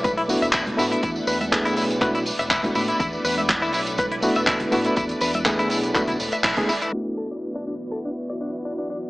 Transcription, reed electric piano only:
0.29 0.75 A3 medium
0.29 0.76 B3 medium
0.29 0.76 D4 medium
0.29 0.76 E4 medium
0.29 0.76 F#4 loud
0.77 1.49 A3 medium
0.77 1.49 B3 medium
0.77 1.49 D4 medium
0.77 1.50 E4 medium
0.77 1.50 F#4 medium
1.52 1.98 A3 medium
1.52 1.98 B3 medium
1.52 1.99 D4 medium
1.52 1.99 E4 medium
1.52 1.99 G#4 loud
2.01 2.22 A3 medium
2.01 2.22 B3 medium
2.01 2.22 D4 medium
2.01 2.23 E4 medium
2.01 2.23 F#4 loud
2.63 4.20 A3 medium
2.63 4.20 B3 medium
2.63 4.20 D4 medium
2.63 4.21 E4 medium
2.63 4.21 F#4 medium
4.22 4.69 A3 medium
4.22 4.69 B3 medium
4.22 4.69 D4 medium
4.22 4.69 E4 medium
4.22 4.70 F#4 loud
4.72 5.43 A3 medium
4.72 5.43 B3 medium
4.72 5.43 D4 medium
4.72 5.43 E4 medium
4.72 5.44 F#4 medium
5.45 5.92 A3 medium
5.45 5.92 B3 medium
5.45 5.92 D4 medium
5.45 5.92 E4 medium
5.45 5.92 G#4 loud
5.95 6.16 A3 medium
5.95 6.16 B3 medium
5.95 6.16 D4 medium
5.95 6.16 E4 medium
5.95 6.16 F#4 loud
6.57 6.69 A3 medium
6.57 6.69 B3 medium
6.57 6.70 D4 medium
6.57 6.70 E4 medium
6.57 6.70 G#4 loud
6.92 9.09 A3 medium
6.92 9.09 B3 medium
6.92 9.09 D4 medium
6.92 9.09 E4 medium
6.92 9.09 F#4 medium

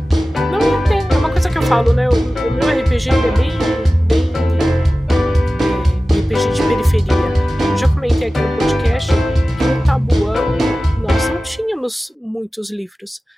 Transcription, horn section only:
1.09 1.26 A3 medium
1.09 1.26 C4 medium
1.09 1.26 E4 medium
1.09 1.26 C5 medium
3.07 3.41 A3 medium
3.07 3.41 C4 loud
3.07 3.41 E4 medium
3.07 3.41 C5 loud
5.08 5.25 B3 medium
5.08 5.25 D4 medium
5.08 5.26 G4 medium
5.08 5.25 D5 medium
7.09 7.26 B3 medium
7.09 7.25 D4 medium
7.09 7.25 G4 medium
7.09 7.25 D5 medium
9.10 9.26 A3 medium
9.10 9.26 C4 medium
9.10 9.26 E4 loud
9.10 9.26 C5 loud
11.10 11.22 A3 medium
11.10 11.23 C4 medium
11.10 11.23 E4 medium
11.10 11.23 C5 loud

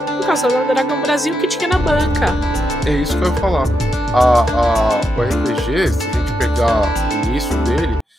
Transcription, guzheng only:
0.00 0.34 C4 medium
0.00 0.22 E4 medium
0.00 0.49 A4 medium
0.07 1.72 D4 loud
0.22 0.89 E4 medium
0.35 2.54 C4 medium
0.50 1.59 A4 medium
0.89 1.32 E4 medium
1.05 3.03 C5 medium
1.32 2.42 E4 medium
1.60 2.69 A4 medium
1.72 1.99 D4 medium
1.99 2.27 D4 medium
2.27 3.09 D4 loud
2.42 4.63 E4 medium
2.54 4.75 C4 medium
2.70 3.80 A4 medium
3.09 3.92 D4 medium
3.80 4.90 A4 medium
3.93 4.20 D4 medium
4.20 4.47 D4 medium
4.48 5.30 D4 loud
4.63 6.83 E4 medium
4.75 6.95 C4 medium
4.91 6.00 A4 medium
5.30 6.12 D4 medium
6.00 7.10 A4 medium
6.13 6.40 D4 medium
6.40 6.67 D4 medium
6.68 7.51 D4 loud
6.83 8.01 E4 medium
6.95 8.01 C4 medium
7.11 8.01 A4 medium
7.51 8.01 D4 medium

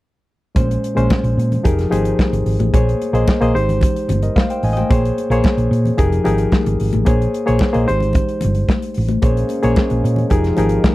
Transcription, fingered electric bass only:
0.56 0.76 A#1 loud
0.97 1.07 A#1 medium
1.24 1.33 A#1 medium
1.37 1.57 A#2 medium
1.65 1.84 F1 loud
1.92 2.11 G#1 medium
2.32 2.42 G#1 medium
2.46 2.56 G#1 medium
2.59 2.69 A1 medium
2.74 2.93 A#1 loud
3.13 3.23 A#1 medium
3.41 3.51 A#1 medium
3.55 3.83 G#1 medium
4.08 4.28 G1 medium
4.63 4.82 A1 medium
4.91 5.10 A#1 loud
5.30 5.40 A#1 medium
5.57 5.67 A#1 medium
5.71 5.90 A#2 medium
5.99 6.18 F1 loud
6.26 6.45 G#1 medium
6.66 6.76 G#1 medium
6.81 6.90 G#1 medium
6.94 7.03 A1 medium
7.07 7.26 A#1 loud
7.49 7.58 A#1 medium
7.75 7.84 A#1 medium
7.89 8.17 G#1 medium
8.44 8.62 G1 medium
8.98 9.16 A1 medium
9.23 9.42 A#1 loud
9.64 9.73 A#1 medium
9.91 10.00 A#1 medium
10.04 10.23 A#2 medium
10.31 10.50 F1 medium
10.58 10.77 G#1 medium

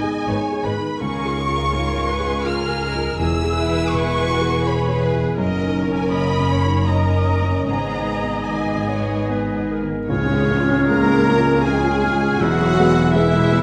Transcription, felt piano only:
0.00 0.97 G#2 soft
0.00 1.04 D#3 soft
0.00 0.28 D#4 soft
0.00 0.04 G#4 soft
0.00 0.43 G#4 soft
0.28 0.67 D#4 soft
0.52 0.92 G#4 soft
0.76 1.01 D#4 soft
1.01 3.15 C#2 medium
1.25 1.64 G#4 soft
1.48 1.87 F4 soft
1.73 2.11 G#2 soft
1.97 2.36 F4 soft
2.20 2.60 G#4 soft
2.45 2.85 F4 medium
2.70 3.10 G#4 soft
2.95 3.20 F4 soft
3.19 5.34 E2 medium
3.44 3.83 G#4 soft
3.68 4.07 E4 soft
3.93 4.32 B2 soft
4.17 4.56 E4 soft
4.41 4.80 G#4 soft
4.65 5.04 E4 medium
5.14 5.38 E4 soft
5.38 7.64 F#2 medium
5.63 6.02 D#4 soft
5.88 6.27 C#4 soft
6.12 6.53 C#3 soft
6.38 6.79 C#4 soft
6.64 7.04 D#4 soft
6.89 7.30 C#4 soft
7.15 7.57 D#4 soft
7.42 7.68 C#4 soft
7.68 10.05 G#2 medium
7.96 8.38 D#4 soft
8.23 8.65 B3 soft
8.49 8.91 D#3 soft
8.75 9.18 B3 soft
9.03 9.45 D#4 soft
9.30 9.72 B3 soft
9.56 9.99 D#4 soft
9.83 10.09 B3 soft
10.09 10.48 C#2 medium
10.50 10.86 G#3 soft
10.50 10.86 C#4 soft
10.50 10.86 F4 medium
10.90 11.25 G#3 soft
10.90 11.25 C#4 soft
10.90 11.25 F4 soft
11.29 11.63 G#3 soft
11.29 11.63 C#4 soft
11.29 11.63 F4 soft
11.66 12.00 G#3 soft
11.66 12.00 C#4 medium
11.66 12.00 F4 medium
12.04 12.38 G#3 soft
12.04 12.38 C#4 soft
12.04 12.38 F4 soft
12.40 12.77 E2 medium
12.79 13.12 G#3 medium
12.79 13.12 B3 medium
12.79 13.12 G#4 medium
13.15 13.48 G#3 soft
13.15 13.48 B3 soft
13.15 13.48 G#4 medium
13.52 13.63 G#3 soft
13.52 13.63 B3 medium
13.52 13.63 G#4 medium

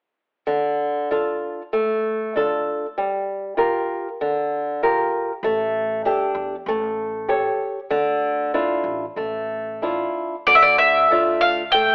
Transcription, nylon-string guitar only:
0.47 1.08 D3 soft
1.11 1.61 D4 soft
1.11 1.61 F4 soft
1.11 1.61 A4 soft
1.73 2.33 A3 soft
2.36 2.85 D4 soft
2.36 2.85 F4 soft
2.36 2.86 A4 soft
2.98 3.57 G3 soft
3.57 4.07 F4 soft
3.57 4.08 G4 soft
3.57 4.08 A#4 soft
4.21 4.81 D3 soft
4.83 5.32 F4 soft
4.83 5.32 G4 soft
4.83 5.32 A#4 soft
5.44 6.03 A3 medium
6.05 6.54 D4 soft
6.05 6.54 G4 soft
6.05 6.55 A4 soft
6.68 7.27 A3 medium
7.29 7.78 G4 soft
7.29 7.79 A4 soft
7.29 7.79 C#5 soft
7.90 8.51 D3 medium
8.54 9.04 D4 soft
8.54 9.04 E4 soft
8.54 9.04 F4 soft
9.17 9.80 A3 soft
9.82 10.34 D4 soft
9.82 10.35 E4 soft
9.82 10.35 F4 soft
10.47 11.09 D3 soft
11.11 11.61 A3 soft
11.11 11.62 D4 soft
11.11 11.62 F4 soft
11.74 11.94 A3 soft

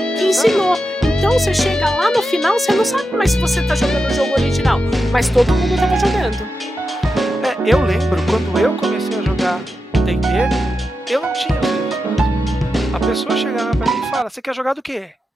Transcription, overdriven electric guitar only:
0.00 0.49 E5 loud
0.49 1.00 C#5 medium
1.05 1.46 E5 loud
1.46 1.61 D#5 loud
1.61 2.17 D5 medium
2.17 2.95 C#5 medium
2.95 3.28 B4 medium
3.28 3.84 B4 medium
3.83 4.40 D#5 medium
4.39 5.18 A#4 medium

